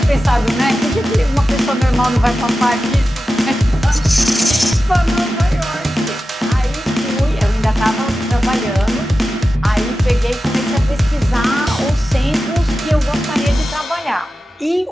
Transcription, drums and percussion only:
0.03 kick loud
0.03 ride medium
0.15 high bongo soft
0.15 high conga medium
0.25 kick loud
0.25 ride medium
0.36 high bongo medium
0.48 snare loud
0.48 ride medium
0.48 high conga medium
0.60 snare loud
0.60 ride medium
0.70 snare loud
0.70 ride medium
0.82 snare loud
0.82 ride medium
0.82 high bongo medium
0.92 ride medium
0.92 low conga medium
1.04 snare soft
1.14 kick loud
1.14 ride medium
1.37 kick loud
1.37 ride medium
1.49 snare medium
1.59 snare loud
1.59 ride medium
1.82 kick loud
1.82 ride medium
1.93 snare soft
1.93 high bongo medium
1.93 high conga loud
2.04 ride medium
2.16 kick loud
2.16 high bongo medium
2.25 snare loud
2.25 ride medium
2.25 high bongo soft
2.25 high conga medium
2.39 snare soft
2.49 snare loud
2.49 ride medium
2.61 snare loud
2.61 ride medium
2.72 snare soft
2.72 ride medium
2.83 snare soft
2.83 high bongo soft
2.94 kick loud
2.94 ride medium
3.06 ride soft
3.16 ride medium
3.28 snare soft
3.38 snare loud
3.38 ride medium
3.51 snare medium
3.61 kick loud
3.61 ride medium
3.73 high bongo medium
3.73 high conga medium
3.83 kick loud
3.83 ride medium
3.95 high bongo medium
4.05 kick loud
4.05 ride medium
4.05 high conga medium
4.18 snare soft
4.28 snare loud
4.28 ride medium
4.40 snare soft
4.40 high bongo medium
4.50 open hi-hat medium
4.50 low conga medium
4.63 snare soft
4.72 kick loud
4.72 ride medium
4.72 low conga medium
4.95 kick loud
4.95 ride medium
5.08 snare medium
5.18 snare loud
5.18 ride medium
5.40 kick loud
5.40 ride medium
5.52 ride soft
5.52 high bongo medium
5.52 high conga medium
5.62 ride medium
5.74 high bongo medium
5.85 ride medium
5.85 high bongo medium
5.85 high conga loud
5.97 snare medium
6.07 ride medium
6.19 ride soft
6.29 ride medium
6.41 snare soft
6.41 high bongo soft
6.52 kick loud
6.52 ride medium
6.64 ride soft
6.74 ride medium
6.86 snare soft
6.86 high conga medium
6.97 snare loud
6.97 ride medium
7.09 snare medium
7.09 high bongo soft
7.19 kick medium
7.19 ride medium
7.19 high conga medium
7.31 high bongo medium
7.41 kick loud
7.41 ride medium
7.64 kick loud
7.64 ride medium
7.64 high conga medium
7.76 snare soft
7.86 snare loud
7.86 ride medium
7.98 snare soft
8.08 snare loud
8.08 ride medium
8.08 high bongo medium
8.08 high conga medium
8.08 low conga medium
8.21 snare soft
8.31 kick medium
8.31 ride medium
8.43 snare loud
8.43 ride medium
8.53 snare loud
8.53 ride medium
8.65 high conga medium
8.76 kick medium
8.76 ride medium
8.88 snare loud
8.88 ride medium
8.98 high conga medium
9.10 kick medium
9.10 ride medium
9.10 high bongo medium
9.20 snare loud
9.20 ride medium
9.42 kick medium
9.42 ride medium
9.55 high conga medium
9.65 kick medium
9.65 ride medium
9.77 snare loud
9.77 ride medium
9.99 kick medium
9.99 ride medium
10.10 kick loud
10.10 ride medium
10.22 ride soft
10.32 ride medium
10.44 snare soft
10.44 high conga medium
10.55 snare loud
10.55 ride medium
10.66 snare medium
10.66 high bongo soft
10.77 kick loud
10.77 ride medium
10.77 high conga medium
10.89 high bongo medium
10.99 kick loud
10.99 ride medium
11.21 kick loud
11.21 ride medium
11.21 high conga medium
11.34 snare soft
11.44 snare loud
11.44 ride medium
11.57 snare soft
11.67 open hi-hat medium
11.67 high bongo medium
11.67 high conga medium
11.67 low conga loud
11.79 snare soft
11.89 kick loud
11.89 ride medium
11.89 low conga medium
12.11 kick loud
12.11 ride medium
12.23 high conga medium
12.34 snare loud
12.34 ride medium
12.56 kick loud
12.56 ride medium
12.56 high conga medium
12.68 snare soft
12.68 high bongo soft
12.79 ride medium
12.91 kick loud
13.01 ride medium
13.13 snare soft
13.13 high conga medium
13.24 ride medium
13.36 snare loud
13.46 kick loud
13.46 crash medium

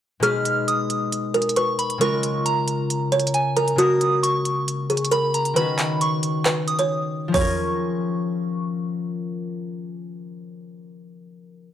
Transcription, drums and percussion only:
0.23 closed hi-hat medium
0.45 closed hi-hat medium
0.68 closed hi-hat medium
0.90 closed hi-hat medium
1.12 closed hi-hat medium
1.34 closed hi-hat soft
1.42 closed hi-hat medium
1.49 closed hi-hat medium
1.56 closed hi-hat medium
1.79 closed hi-hat medium
1.90 closed hi-hat medium
2.01 closed hi-hat medium
2.23 closed hi-hat medium
2.46 closed hi-hat medium
2.68 closed hi-hat medium
2.90 closed hi-hat medium
3.12 closed hi-hat soft
3.20 closed hi-hat medium
3.27 closed hi-hat medium
3.34 closed hi-hat medium
3.57 closed hi-hat medium
3.68 closed hi-hat medium
3.79 closed hi-hat medium
4.01 closed hi-hat medium
4.24 closed hi-hat medium
4.45 closed hi-hat medium
4.68 closed hi-hat medium
4.90 closed hi-hat soft
4.97 closed hi-hat medium
5.05 closed hi-hat medium
5.12 closed hi-hat medium
5.34 closed hi-hat medium
5.45 closed hi-hat medium
5.56 closed hi-hat medium
5.79 clap loud
5.79 closed hi-hat medium
6.01 closed hi-hat medium
6.23 closed hi-hat medium
6.45 clap loud
6.45 closed hi-hat medium
6.68 closed hi-hat medium
6.79 closed hi-hat medium
7.34 kick loud
7.34 floor tom loud
7.34 open hi-hat medium

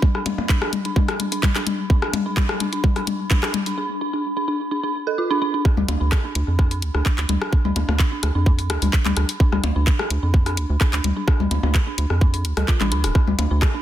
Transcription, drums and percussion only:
0.02 kick loud
0.02 high tom medium
0.15 cross-stick soft
0.26 closed hi-hat medium
0.26 high tom medium
0.26 percussion blips loud
0.38 percussion blips medium
0.49 kick loud
0.49 clap medium
0.49 high tom soft
0.62 cross-stick medium
0.73 closed hi-hat loud
0.73 high tom medium
0.85 closed hi-hat soft
0.96 kick loud
0.96 high tom medium
1.08 cross-stick medium
1.08 closed hi-hat soft
1.20 closed hi-hat medium
1.20 high tom soft
1.32 closed hi-hat soft
1.43 kick loud
1.43 clap loud
1.43 closed hi-hat soft
1.43 high tom medium
1.55 cross-stick soft
1.55 clap medium
1.55 closed hi-hat soft
1.67 closed hi-hat loud
1.67 high tom medium
1.90 kick loud
1.90 high tom soft
2.02 cross-stick medium
2.13 closed hi-hat loud
2.13 high tom medium
2.13 percussion blips medium
2.37 kick loud
2.37 clap medium
2.37 high tom medium
2.49 cross-stick medium
2.60 closed hi-hat medium
2.60 high tom soft
2.73 closed hi-hat soft
2.84 kick loud
2.84 high tom medium
2.96 cross-stick soft
2.96 closed hi-hat soft
3.07 closed hi-hat medium
3.07 high tom medium
3.31 kick loud
3.31 clap medium
3.31 closed hi-hat soft
3.31 high tom soft
3.43 cross-stick medium
3.43 clap medium
3.54 closed hi-hat medium
3.54 high tom medium
3.66 closed hi-hat soft
5.65 kick loud
5.65 cross-stick soft
5.77 high tom medium
5.88 closed hi-hat loud
5.88 percussion blips loud
6.12 kick loud
6.12 cross-stick medium
6.12 clap loud
6.35 closed hi-hat loud
6.59 kick loud
6.59 cross-stick soft
6.71 closed hi-hat soft
6.82 closed hi-hat medium
6.95 cross-stick soft
7.06 kick loud
7.06 clap medium
7.18 clap medium
7.18 closed hi-hat soft
7.29 closed hi-hat medium
7.29 high tom medium
7.42 cross-stick medium
7.53 kick loud
7.65 high tom medium
7.76 closed hi-hat loud
7.76 percussion blips loud
7.89 cross-stick soft
7.89 percussion blips medium
7.99 kick loud
7.99 clap loud
8.23 cross-stick soft
8.23 closed hi-hat loud
8.46 kick loud
8.59 closed hi-hat soft
8.70 cross-stick medium
8.70 closed hi-hat loud
8.82 closed hi-hat medium
8.82 high tom medium
8.93 kick loud
8.93 clap medium
9.05 clap medium
9.05 closed hi-hat soft
9.05 high tom medium
9.17 cross-stick soft
9.17 closed hi-hat medium
9.29 closed hi-hat medium
9.40 kick loud
9.52 cross-stick soft
9.52 high tom medium
9.64 closed hi-hat loud
9.64 percussion blips medium
9.87 kick loud
9.87 clap medium
9.99 cross-stick medium
10.10 closed hi-hat loud
10.34 kick loud
10.46 cross-stick soft
10.46 closed hi-hat soft
10.57 closed hi-hat loud
10.81 kick loud
10.81 cross-stick soft
10.81 clap loud
10.93 clap medium
10.93 closed hi-hat soft
11.04 closed hi-hat loud
11.04 high tom medium
11.28 kick loud
11.28 cross-stick medium
11.40 high tom medium
11.51 closed hi-hat loud
11.51 percussion blips medium
11.63 percussion blips medium
11.74 kick loud
11.74 cross-stick soft
11.74 clap medium
11.98 closed hi-hat loud
12.10 cross-stick soft
12.21 kick loud
12.34 closed hi-hat soft
12.45 closed hi-hat medium
12.57 cross-stick medium
12.57 closed hi-hat soft
12.57 high tom medium
12.68 kick loud
12.68 clap medium
12.81 clap medium
12.81 closed hi-hat soft
12.81 high tom medium
12.92 closed hi-hat loud
13.04 cross-stick soft
13.04 closed hi-hat soft
13.15 kick loud
13.15 cross-stick soft
13.27 high tom medium
13.39 closed hi-hat medium
13.39 percussion blips medium
13.62 kick loud
13.62 cross-stick medium
13.62 clap medium

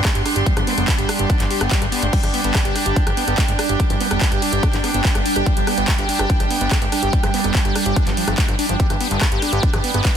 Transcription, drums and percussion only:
0.05 kick loud
0.05 cross-stick medium
0.05 clap loud
0.05 closed hi-hat medium
0.15 closed hi-hat medium
0.26 cross-stick soft
0.26 open hi-hat loud
0.36 closed hi-hat medium
0.46 kick loud
0.46 closed hi-hat medium
0.57 cross-stick medium
0.57 closed hi-hat medium
0.67 open hi-hat loud
0.78 cross-stick soft
0.78 closed hi-hat medium
0.88 kick loud
0.88 clap loud
0.88 closed hi-hat medium
0.98 closed hi-hat medium
1.09 cross-stick medium
1.09 open hi-hat loud
1.19 closed hi-hat medium
1.30 kick loud
1.30 cross-stick soft
1.30 closed hi-hat medium
1.40 clap soft
1.40 closed hi-hat medium
1.51 open hi-hat loud
1.61 cross-stick medium
1.61 closed hi-hat medium
1.71 kick loud
1.71 clap loud
1.71 closed hi-hat medium
1.82 cross-stick soft
1.82 closed hi-hat medium
1.92 open hi-hat loud
2.03 closed hi-hat medium
2.13 kick loud
2.13 closed hi-hat medium
2.13 crash medium
2.23 cross-stick soft
2.23 closed hi-hat medium
2.34 open hi-hat loud
2.44 closed hi-hat medium
2.55 kick loud
2.55 cross-stick medium
2.55 clap loud
2.55 closed hi-hat medium
2.65 closed hi-hat medium
2.76 cross-stick soft
2.76 open hi-hat loud
2.86 closed hi-hat medium
2.96 kick loud
2.96 closed hi-hat medium
3.07 cross-stick medium
3.07 closed hi-hat medium
3.17 open hi-hat loud
3.28 cross-stick soft
3.28 closed hi-hat medium
3.38 kick loud
3.38 clap loud
3.38 closed hi-hat medium
3.48 closed hi-hat medium
3.59 cross-stick medium
3.59 open hi-hat loud
3.69 closed hi-hat medium
3.80 kick loud
3.80 cross-stick soft
3.80 closed hi-hat medium
3.90 closed hi-hat medium
4.01 open hi-hat loud
4.11 cross-stick medium
4.11 closed hi-hat medium
4.21 kick loud
4.21 clap loud
4.21 closed hi-hat medium
4.32 cross-stick soft
4.32 closed hi-hat medium
4.42 open hi-hat loud
4.53 closed hi-hat medium
4.63 kick loud
4.63 cross-stick medium
4.63 closed hi-hat medium
4.73 clap soft
4.73 closed hi-hat medium
4.84 cross-stick soft
4.84 open hi-hat loud
4.94 closed hi-hat medium
5.05 kick loud
5.05 clap loud
5.05 closed hi-hat medium
5.15 cross-stick medium
5.15 closed hi-hat medium
5.26 open hi-hat loud
5.36 cross-stick soft
5.36 closed hi-hat medium
5.46 kick loud
5.46 closed hi-hat medium
5.57 closed hi-hat medium
5.67 cross-stick medium
5.67 open hi-hat loud
5.78 closed hi-hat medium
5.88 kick loud
5.88 cross-stick soft
5.88 clap loud
5.88 closed hi-hat medium
5.98 closed hi-hat medium
6.09 open hi-hat loud
6.19 cross-stick medium
6.19 closed hi-hat medium
6.30 kick loud
6.30 closed hi-hat medium
6.40 cross-stick soft
6.40 closed hi-hat medium
6.51 open hi-hat loud
6.61 closed hi-hat medium
6.71 kick loud
6.71 cross-stick medium
6.71 clap loud
6.71 closed hi-hat medium
6.82 closed hi-hat medium
6.92 cross-stick soft
6.92 open hi-hat loud
7.03 closed hi-hat medium
7.13 kick loud
7.13 closed hi-hat medium
7.23 cross-stick medium
7.23 closed hi-hat medium
7.34 open hi-hat loud
7.44 cross-stick soft
7.44 closed hi-hat medium
7.55 kick loud
7.55 clap loud
7.55 closed hi-hat medium
7.65 closed hi-hat medium
7.76 cross-stick medium
7.76 open hi-hat loud
7.86 closed hi-hat medium
7.96 kick loud
7.96 cross-stick soft
7.96 closed hi-hat medium
8.07 clap soft
8.07 closed hi-hat medium
8.17 open hi-hat loud
8.28 cross-stick medium
8.28 closed hi-hat medium
8.38 kick loud
8.38 clap loud
8.38 closed hi-hat medium
8.48 cross-stick soft
8.48 closed hi-hat medium
8.59 open hi-hat loud
8.69 closed hi-hat medium
8.80 kick loud
8.80 closed hi-hat medium
8.90 cross-stick soft
8.90 closed hi-hat medium
9.01 open hi-hat loud
9.11 closed hi-hat medium
9.21 kick loud
9.21 cross-stick medium
9.21 clap loud
9.21 closed hi-hat medium
9.32 closed hi-hat medium
9.42 cross-stick soft
9.42 open hi-hat loud
9.53 closed hi-hat medium
9.63 kick loud
9.63 closed hi-hat medium
9.73 cross-stick medium
9.73 closed hi-hat medium
9.84 open hi-hat loud
9.94 cross-stick soft
9.94 closed hi-hat medium
10.05 kick loud
10.05 clap loud
10.05 closed hi-hat medium

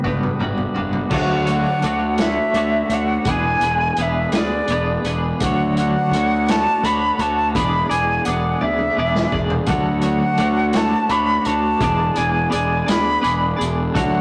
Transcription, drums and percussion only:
0.04 kick medium
0.04 mid tom medium
0.23 mid tom medium
0.40 mid tom medium
0.58 floor tom medium
0.76 floor tom medium
0.93 floor tom medium
1.11 kick loud
1.11 crash loud
1.47 closed hi-hat medium
1.82 closed hi-hat medium
2.18 snare loud
2.18 closed hi-hat medium
2.54 closed hi-hat medium
2.90 closed hi-hat medium
3.25 kick loud
3.25 closed hi-hat medium
3.61 closed hi-hat medium
3.97 closed hi-hat medium
4.32 snare loud
4.32 closed hi-hat loud
4.68 closed hi-hat medium
5.05 closed hi-hat medium
5.40 kick loud
5.40 closed hi-hat loud
5.77 closed hi-hat medium
6.13 closed hi-hat medium
6.48 snare loud
6.48 closed hi-hat loud
6.84 closed hi-hat medium
7.19 closed hi-hat medium
7.55 kick loud
7.55 closed hi-hat medium
7.91 closed hi-hat medium
8.25 closed hi-hat medium
8.61 high tom medium
8.79 high tom medium
9.15 snare medium
9.32 kick medium
9.50 floor tom medium
9.66 kick loud
9.66 closed hi-hat medium
10.01 closed hi-hat medium
10.38 closed hi-hat medium
10.73 snare loud
10.73 closed hi-hat loud
11.09 closed hi-hat medium
11.45 closed hi-hat medium
11.81 kick loud
11.81 closed hi-hat medium
12.16 closed hi-hat medium
12.52 closed hi-hat medium
12.88 snare loud
12.88 closed hi-hat medium
13.24 closed hi-hat medium
13.61 closed hi-hat medium
13.96 kick loud
13.96 closed hi-hat loud

